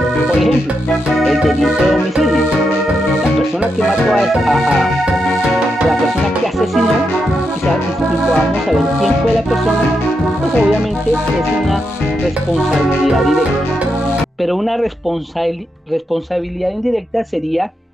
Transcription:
Already playing: B2 B4 D#5
0.15 D#4 G#4 A#4, high conga
0.33 G#2 D#4 G#4 C#5, cowbell, high conga, low conga, short guiro
0.52 high conga, short guiro
0.70 B1, cowbell, long guiro
0.87 D#4 F#4 B4 E5 G#5, high conga
1.05 D#2 D#4 F#4 B4 D#5 F#5, cowbell, high conga, short guiro
1.25 short guiro
1.42 D#2 D#5 F#5, cowbell, high conga, low conga, long guiro
1.60 D#4 F#4 G#4 B4 D#5
1.79 A#1 D#4 F#4 B4, cowbell, high conga, low timbale, short guiro
1.98 A#4 C#5, short guiro
2.16 D#2 A#4 D#5, cowbell, long guiro
2.34 D#4 G4 A#4, high conga
2.52 G2 D#4 G4 C#5, cowbell, high conga, short guiro
2.71 short guiro
2.88 G2, cowbell, high conga, low conga, long guiro
3.07 D#4 G4 C#5, high conga
3.24 D#2 D#4 G4 C#5, cowbell, high conga, short guiro
3.44 short guiro
3.61 F#2, cowbell, long guiro
3.80 C#4 F#4 A#4 E5 G#5, high conga
3.97 A#2 C#4 F#4 A#4 C#5 F#5, cowbell, high conga, short guiro
4.17 E5 G#5, short guiro
4.34 A#2 F#5 A#5, cowbell, high conga, low conga, long guiro
4.53 C#4 F#4 A#4, high conga
4.71 F#2 C#4 F#4 A#4, cowbell, high conga, short guiro
4.90 high conga, short guiro
5.07 F#2, cowbell, low conga, long guiro
5.26 C#4 F#4 A#4
5.43 A#2 C#4 F#4 C#5, cowbell, high conga, short guiro
5.62 high timbale, short guiro
5.81 A#2, cowbell, high conga, low conga, high timbale, long guiro
5.99 C#4 F#4 A#4, high timbale
6.17 F#2 C#4 F#4 A#4, cowbell, high conga, low conga, short guiro
6.36 low timbale, short guiro
6.53 F#2 C#4 F#4, long guiro
6.73 E4 G#4, high conga
6.90 C#4 F#4 G#4, high conga, short guiro
7.08 C#4 D#4 F#4 G#4, short guiro
7.26 C#2 C#4 F#4, high conga, low conga, long guiro
7.46 C#4 E4
7.62 F#2 G#3 C#4 D#4 F#4 B4, high conga, short guiro
7.81 A#3 C#4, short guiro
7.98 A#1 C#4 E4, long guiro
8.16 C#4 E4, high conga
8.36 C#4 E4 A#4, high conga, short guiro
8.54 B3 C#4 D#4 E4 G#4, short guiro
8.71 E2 A#3 C#4, high conga, low conga, long guiro
8.91 high conga
9.09 A#1 C#4 E4 C#5, high conga, low conga, short guiro
9.27 high conga, short guiro
9.45 B1 D#4 F#4, long guiro
9.64 E4 G#4, high conga
9.82 B3 D#4 F#4, high conga, short guiro
10.00 B3 D#4 F#4, short guiro
10.19 F#2 D#4 F#4, high conga, low conga, long guiro
10.38 C#4 E4, high conga
10.55 B1 B3 D#4 G#4, high conga, short guiro
10.72 A#3 C#4, short guiro
10.90 G#1 B3 D#4, long guiro
11.10 B3 D#4, high conga
11.27 B3 D#4 G#4, high conga, short guiro
11.45 B3 D#4 G#4, short guiro
11.63 D#2 G#3 B3, high conga, low conga, long guiro
12.00 G#1 B3 D#4 G#4, high conga, short guiro
12.18 F#1, high conga, short guiro
12.36 F#1, cowbell, long guiro
12.55 D#4 F#4, high conga
12.73 C#4 F#4 G#4, cowbell, high conga, short guiro
12.91 C#4 F#4 G#4, short guiro
13.09 C#2 F#4 A#4, cowbell, high conga, low conga, long guiro
13.45 F#1 C#4 F#4 G#4, cowbell, high conga, low timbale, short guiro
13.65 D#4 F#4, short guiro
13.81 A#1 A#3 C#4, cowbell, long guiro
14.01 high conga
14.18 A#3 C#4 E4 A#4, cowbell, high conga, short guiro

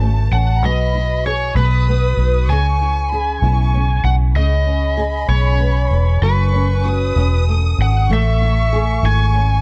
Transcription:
Already playing: G#1 C#4 F#4 A5
0.01 A3
0.32 A1 C#4 F#5
0.57 A#5
0.62 B1 B2 D#5 B5
0.95 E4
1.25 G#4 C#5 C#6
1.55 B1 B2 B4 D#6
1.88 B3
2.17 B1 D#4
2.48 C#2 C#3 G#5 C#6
2.81 E4
3.09 G#4 B5
3.40 B1 E4 C#6
3.74 C#4
4.04 B1 E4 F#5
4.34 C#2 C#3 D#5 B5
4.67 C#4
4.97 G#4
5.28 B1 C#4 C#5
5.60 B3
5.91 E1 C#4
6.22 F#1 F#2 B4 C#6
6.53 C#4
6.85 F#4 D#6
7.16 E1 C#4
7.48 A3
7.78 G#1 C#4 F#5
8.08 A1 A3 C#6
8.13 E5
8.41 E4
8.73 G#4
9.03 G#1 E4 G#5
9.34 C#4

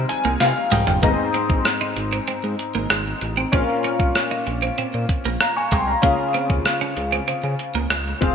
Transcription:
Already playing: D#3 G3 G#3 C4 D#4 A#4
0.09 G#5, closed hi-hat, tambourine
0.25 C2 A#3
0.40 C3 F5, snare, closed hi-hat, tambourine
0.71 C2 G#3 G5, mid tom, open hi-hat, tambourine
0.87 G1, floor tom
1.02 G#1 G#2 A#3 B3 D#4 G#4 D#5, kick, closed hi-hat
1.08 C4
1.34 C4, closed hi-hat
1.50 A#1, muted clean electric guitar stroke, kick
1.65 cross-stick, closed hi-hat
1.81 D#4
1.97 G#1, muted clean electric guitar stroke, closed hi-hat
2.13 C4, closed hi-hat
2.28 G#2 C4, closed hi-hat
2.43 G#2, muted clean electric guitar stroke
2.59 closed hi-hat
2.75 G#1 A#3
2.90 G#1 G#3, cross-stick, closed hi-hat
3.21 A1, muted clean electric guitar stroke, closed hi-hat
3.37 C4
3.52 A#1 A#2 C4 C#4 F4 A#4 F5, kick, closed hi-hat
3.84 C#4, closed hi-hat
4.00 C2, muted clean electric guitar stroke, kick
4.15 cross-stick, closed hi-hat
4.31 D#4
4.47 A#1, muted clean electric guitar stroke, closed hi-hat
4.62 C4, closed hi-hat
4.78 A#2 C4, closed hi-hat
4.94 A#2, muted clean electric guitar stroke
5.09 kick, closed hi-hat
5.25 A#1 A#3
5.40 F5 A#5, cross-stick, closed hi-hat
5.56 G#5 C#6
5.72 C2 G#3 G5 C6, kick, closed hi-hat
5.88 F5 A#5
6.02 C#2 C#3 A#3 C#4 F4 G#4 F5, kick, closed hi-hat
6.34 C4, closed hi-hat
6.50 D#2, muted clean electric guitar stroke, kick
6.65 cross-stick, closed hi-hat
6.81 C#4
6.97 C#2, muted clean electric guitar stroke, closed hi-hat
7.12 C4, closed hi-hat
7.28 C#3 C4, closed hi-hat
7.43 C#3, muted clean electric guitar stroke
7.59 closed hi-hat
7.75 C#2 A#3
7.90 C#2 G#3, cross-stick, closed hi-hat
8.21 F1 C4 F4 G#4 F5, muted clean electric guitar stroke, kick, closed hi-hat

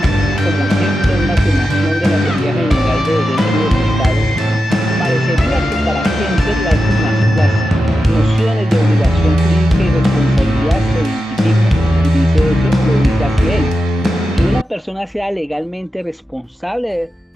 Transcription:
0.03 G2 D3 G3 B3 D4 A5, kick, cowbell, crash
0.36 G2 G5, crash
0.52 G3 B3 D4
0.69 G2 D3 G3 B3 D4, snare, cowbell, crash
1.02 G2 D3 G3 B3 D4, kick, crash
1.19 muted overdriven electric guitar stroke
1.37 G2, kick, cowbell, crash
1.70 G2 D3 G3 B3 D4, crash
1.87 muted overdriven electric guitar stroke
2.03 G2 D3 G3 B3 D4, snare, cowbell, crash
2.20 G3 B3 D4
2.36 B2 D3 G3 B3 D4, crash
2.54 G3 B3 D4
2.71 A2 E3 A3 C4 E4 D5, kick, cowbell, crash
3.03 A2, crash
3.22 A3 C4 E4
3.37 A2 E3 A3 C4 E4 C5, snare, cowbell, crash
3.70 A2 E3 A3 C4 E4, kick, crash
3.88 muted overdriven electric guitar stroke
4.04 A2 C6, kick, cowbell, crash
4.36 A2 E3 A3 C4 E4 A5, crash
4.55 muted overdriven electric guitar stroke
4.70 A2 E3 A3 C4 E4, snare, cowbell, crash
4.87 A3 C4 E4
5.03 C3 E3 A3 C4 E4, crash
5.20 A3 C4 E4
5.36 D2 D3 A3 D4 F4 F5, kick, cowbell, crash
5.71 D2, crash
5.88 A3 D4 F4
6.03 D2 D3 A3 D4 F4 G5, snare, cowbell, crash
6.37 D3 A3 D4 F4 A5, kick, crash
6.54 muted overdriven electric guitar stroke
6.70 A2 E3 A3 C4 E4, kick, snare, cowbell
6.89 snare
7.03 A2 E3 A3 C4 E4
7.22 muted overdriven electric guitar stroke, high tom
7.37 A2 E3 A3 C4 E4, mid tom, cowbell
7.54 A3 C4 E4
7.71 A2 E3 A3 C4 E4, floor tom
7.88 A3 C4 E4, floor tom
8.05 A2, kick, crash
8.38 crash
8.71 A2, snare, crash
9.04 E2 E3, kick, crash
9.38 crash
9.71 C2 C3, kick, snare, crash
10.04 snare, crash
10.38 A2, kick, crash
10.71 A2, kick, crash
11.05 crash
11.36 A2, snare, crash
11.71 E2 E3, kick, crash
12.05 crash
12.38 C2 C3, kick, crash
12.72 snare, crash
13.04 A2, kick, crash
13.38 F2, kick, cowbell, crash
13.71 crash
14.03 F2, snare, cowbell, crash
14.37 C2 C3, kick, cowbell, crash

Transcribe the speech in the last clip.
como ejemplo de una afirmación de la teoría general de derecho y del Estado, parecería que para Kenser las nociones de obligación jurídica y responsabilidad se identifican y dice eso, lo dice así él, que una persona sea legalmente responsable de,